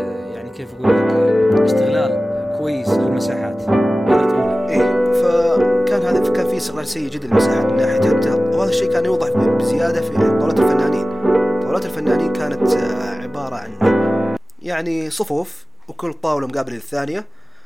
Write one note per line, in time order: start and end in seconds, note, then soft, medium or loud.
0.00 0.85 G3 medium
0.00 0.87 B3 medium
0.00 0.87 D4 medium
0.00 0.88 F#4 medium
0.00 0.87 A4 medium
0.00 0.87 A#4 medium
0.00 0.87 B4 medium
0.84 1.35 A2 medium
0.84 1.35 G3 medium
0.84 1.36 C4 medium
0.84 1.36 D4 loud
0.84 1.37 E4 medium
0.89 1.38 B4 loud
1.12 1.27 B4 medium
1.28 1.63 A4 medium
1.50 2.61 A2 medium
1.50 2.61 G3 medium
1.50 2.62 C4 medium
1.50 2.62 D4 medium
1.54 2.63 E4 medium
1.54 2.64 D5 medium
1.68 2.08 C5 medium
2.09 4.07 D5 medium
2.86 3.56 A2 medium
2.86 3.56 G3 medium
2.86 3.57 C4 medium
2.86 3.57 D4 medium
2.90 3.58 E4 medium
2.90 3.58 B4 medium
3.67 4.03 A2 medium
3.67 4.03 G3 medium
3.67 4.04 C4 medium
3.67 4.04 D4 medium
3.67 4.05 E4 medium
3.72 4.05 D5 loud
4.06 4.58 G3 loud
4.06 4.59 B3 medium
4.06 4.60 D4 medium
4.11 4.60 F#4 loud
4.11 4.61 A4 loud
4.37 4.50 E5 medium
4.51 4.87 D5 medium
4.74 5.35 G3 medium
4.74 5.36 B3 medium
4.74 5.36 D4 medium
4.78 5.37 F#4 medium
4.78 5.38 B4 loud
4.92 5.28 B4 medium
5.32 6.49 B4 medium
5.55 6.02 G3 medium
5.55 6.03 B3 medium
5.55 6.04 D4 medium
5.55 6.04 F#4 medium
5.60 6.05 B4 medium
6.10 7.12 G3 medium
6.10 7.12 B3 medium
6.10 7.13 D4 medium
6.14 7.14 F#4 medium
6.14 6.22 G#4 medium
6.21 7.18 A4 medium
7.31 7.83 A2 loud
7.31 7.84 G3 medium
7.31 7.84 C4 medium
7.31 7.85 D4 medium
7.35 7.85 E4 medium
7.35 7.86 B4 loud
7.61 7.74 C5 medium
7.76 8.12 C5 medium
7.99 9.10 A2 medium
7.99 9.10 G3 medium
7.99 9.11 C4 medium
7.99 9.11 D4 medium
7.99 9.12 E4 medium
8.04 8.07 A4 medium
8.11 9.16 B4 medium
8.17 8.53 B4 medium
8.58 10.00 B4 medium
9.34 10.04 A2 medium
9.34 10.05 G3 medium
9.34 10.06 C4 medium
9.34 10.06 D4 medium
9.39 10.07 E4 medium
9.39 9.46 A#4 medium
9.46 10.10 B4 medium
10.15 10.51 A2 medium
10.15 10.51 G3 medium
10.15 10.52 C4 medium
10.15 10.53 D4 medium
10.19 10.53 E4 medium
10.19 10.54 A4 medium
10.56 11.08 G3 loud
10.56 11.08 B3 medium
10.56 11.09 D4 medium
10.56 11.10 F#4 medium
10.62 11.10 A4 medium
11.23 11.84 G3 medium
11.23 11.84 B3 medium
11.23 11.85 D4 medium
11.23 11.85 F#4 medium
11.28 11.31 A4 medium
11.34 11.89 B4 medium
12.05 12.52 G3 medium
12.05 12.52 B3 medium
12.05 12.53 D4 medium
12.05 12.54 F#4 medium
12.10 12.54 B4 medium
12.60 13.61 G3 medium
12.60 13.62 B3 medium
12.60 13.62 D4 medium
12.60 13.63 F#4 medium
12.65 12.71 A#4 medium
12.72 13.67 B4 medium
13.81 14.32 A2 loud
13.81 14.33 G3 medium
13.81 14.33 C4 medium
13.81 14.34 D4 medium
13.81 14.34 E4 medium
13.86 14.35 B4 loud